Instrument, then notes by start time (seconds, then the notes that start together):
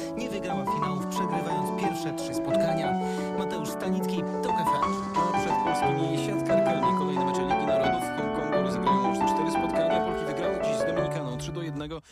grand piano
Already playing: E3 E5
0.01 C#4
0.17 A3
0.34 C#4
0.49 G3 G5
0.67 A3 B5
0.82 F#3 C#6
0.99 D4
1.16 A3 B5
1.33 D4 G5
1.50 F#3 A5
1.67 A3
1.83 E3 G5
2.01 E4
2.19 C#4
2.35 E4
2.50 G3 E5
2.68 C#4 G5
2.84 F#3 F#5
3.01 A4
3.18 D4
3.34 A4
3.51 A3
3.68 D4
3.84 F#3
4.00 A4
4.17 D4
4.34 A4
4.49 A3 A5
4.66 D4 B5
4.82 G3 C#6
5.00 G4
5.16 D4 B5
5.34 G4 G5
5.50 B3 A5
5.67 D4 F#5
5.82 C#3 G5
6.00 E4
6.17 B3
6.33 E4
6.49 G3 E5
6.67 B3 G5
6.83 F#3 B5
7.01 F#4
7.16 C#4 A5
7.34 F#4
7.51 A3 G5
7.67 C#4 E5
7.84 B2 F#5
8.02 D4
8.18 A3
8.36 D4
8.52 F#3 D5
8.71 A3
8.87 G3 B5
9.04 E4 G5
9.21 D4 A5
9.38 E4
9.55 B3 G5
9.73 D4 E5
9.90 A3 F#5
10.08 G4
10.27 C#4
10.44 G4 D5
10.60 A3 E5
10.80 C#4 C#5
10.96 D3 D4 F#4 D5